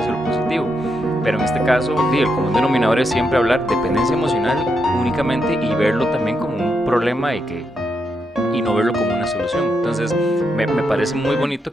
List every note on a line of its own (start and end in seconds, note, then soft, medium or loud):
0.00 0.24 F5 medium
0.00 0.26 G#5 medium
0.08 0.21 D#3 medium
0.08 0.22 A#3 medium
0.08 0.22 F#4 medium
0.25 0.40 D#3 medium
0.25 0.40 A#3 medium
0.25 0.41 F#4 medium
0.25 1.36 D#5 medium
0.25 0.94 F#5 medium
0.45 0.59 D#3 medium
0.45 0.59 A#3 medium
0.45 0.59 F#4 medium
0.65 0.78 D#3 medium
0.65 0.78 A#3 medium
0.65 0.79 F#4 medium
0.84 0.97 D#3 medium
0.84 0.97 A#3 medium
0.84 0.98 F#4 medium
1.03 1.16 D#3 medium
1.03 1.16 A#3 medium
1.03 1.17 F#4 medium
1.21 1.35 D#3 medium
1.21 1.35 A#3 medium
1.21 1.35 F#4 medium
1.39 1.59 D#2 medium
1.39 1.94 D#5 medium
1.39 1.93 F#5 loud
1.59 1.73 D#3 medium
1.59 1.73 C4 medium
1.59 1.73 F#4 medium
1.79 1.93 D#3 medium
1.79 1.93 C4 medium
1.79 1.93 F#4 medium
1.97 2.12 D#3 medium
1.97 2.12 C4 medium
1.97 2.12 F#4 medium
1.97 2.25 A#5 medium
1.97 2.26 C#6 loud
2.17 2.31 D#3 medium
2.17 2.31 C4 medium
2.17 2.32 F#4 medium
2.25 2.53 G#5 medium
2.25 2.51 C6 medium
2.37 2.50 D#3 medium
2.37 2.50 C4 medium
2.37 2.51 F#4 medium
2.54 2.69 D#3 medium
2.54 2.69 C4 medium
2.54 2.70 F#4 medium
2.54 3.09 F#5 medium
2.54 2.89 A#5 loud
2.74 2.88 D#3 medium
2.74 2.88 C4 medium
2.74 2.88 F#4 medium
2.93 3.07 D#3 medium
2.93 3.07 C4 medium
2.93 3.07 F#4 medium
3.11 3.31 F2 medium
3.11 3.66 F5 medium
3.11 3.46 A5 loud
3.31 3.45 C3 medium
3.31 3.45 C4 medium
3.31 3.46 F4 medium
3.50 3.64 C3 medium
3.50 3.64 C4 medium
3.50 3.65 F4 medium
3.69 3.84 C3 medium
3.69 3.84 C4 medium
3.69 3.84 F4 medium
3.69 3.96 A5 medium
3.69 3.86 C6 loud
3.88 4.02 C3 medium
3.88 4.03 C4 medium
3.88 4.03 F4 medium
3.97 4.25 A5 medium
3.97 4.23 C6 loud
4.08 4.22 C3 medium
4.08 4.22 C4 soft
4.08 4.22 F4 medium
4.26 4.41 C3 medium
4.26 4.41 C4 medium
4.26 4.42 F4 medium
4.26 4.47 F5 medium
4.26 4.48 A5 loud
4.46 4.60 C3 medium
4.46 4.60 C4 medium
4.46 4.60 F4 medium
4.46 4.57 A#5 medium
4.57 4.66 A5 medium
4.66 4.80 C3 medium
4.66 4.80 C4 soft
4.66 4.80 F4 medium
4.66 4.76 F#5 medium
4.76 4.85 A5 medium
4.84 5.04 F#2 medium
4.84 5.38 F#5 medium
4.84 5.42 A#5 loud
5.05 5.18 D#3 soft
5.05 5.19 A#3 medium
5.05 5.19 D#4 medium
5.24 5.37 D#3 medium
5.24 5.38 A#3 medium
5.24 5.38 D#4 medium
5.42 5.56 D#3 medium
5.42 5.57 A#3 medium
5.42 5.57 D#4 medium
5.42 5.69 A#4 medium
5.42 5.71 D#5 medium
5.62 5.76 D#3 medium
5.62 5.76 A#3 medium
5.62 5.76 D#4 medium
5.71 5.99 A#4 medium
5.71 6.00 C#5 medium
5.82 5.96 D#3 soft
5.82 5.96 A#3 soft
5.82 5.96 D#4 medium
6.00 6.15 D#3 soft
6.00 6.15 A#3 soft
6.00 6.16 D#4 medium
6.00 6.56 A#4 medium
6.00 6.35 D#5 medium
6.20 6.34 D#3 soft
6.20 6.35 A#3 soft
6.20 6.35 D#4 medium
6.40 6.54 D#3 soft
6.40 6.54 A#3 soft
6.40 6.54 D#4 soft
6.58 7.01 F3 medium
6.58 7.07 A3 soft
6.58 7.07 F4 soft
6.58 8.04 C5 medium
6.58 8.07 F5 medium
7.19 7.60 C3 medium
7.76 8.19 F2 medium
7.76 8.32 D#5 medium
8.36 9.21 A#2 medium
8.36 8.63 C#5 medium
8.65 8.95 F5 loud
8.94 9.10 D#5 loud
9.10 9.25 F5 loud
9.24 9.39 D#5 loud
9.39 9.54 C5 medium
9.53 9.81 F3 medium
9.53 10.11 C#5 loud
9.83 10.10 D#3 medium
10.10 10.38 F3 medium
10.10 10.68 C5 medium
10.40 10.67 D#3 medium
10.68 10.96 C#3 medium
10.68 11.02 A4 loud
10.97 11.24 C3 medium
11.25 11.43 D#3 medium
11.25 11.43 C5 medium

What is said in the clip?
hacia lo positivo. Pero en este caso, di, el común denominador es siempre hablar dependencia emocional únicamente y verlo también como un problema y que y no verlo como una solución. Entonces, me, me parece muy bonito